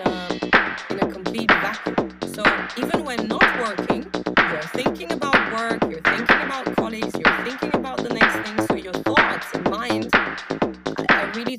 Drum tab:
CC |x---------------|----------------|----------------|----------------|
HH |xxoxxxoxxxoxxxox|xxoxxxoxxxoxxxox|xxoxxxoxxxoxxxox|xxoxxxoxxxoxxxox|
SH |x-xxx-xxx-xxx-xx|x-xxx-xxx-xxx-xx|x-xxx-xxx-xxx-xx|x-xxx-xxx-xxx-xx|
CP |----x-------x---|----x-------x---|----x-------x---|--x-x-------x---|
BD |o---o---o---o---|o---o---o---o---|o---o---o---o---|o---o---o---o---|

CC |----------------|----------------|
HH |xxoxxxoxxxoxxxox|xxoxxxoxxxoxxxox|
SH |x-xxx-xxx-xxx-xx|x-xxx-xxx-xxx-xx|
CP |----x-------x---|----x-------x---|
BD |o---o---o---o---|o---o---o---o---|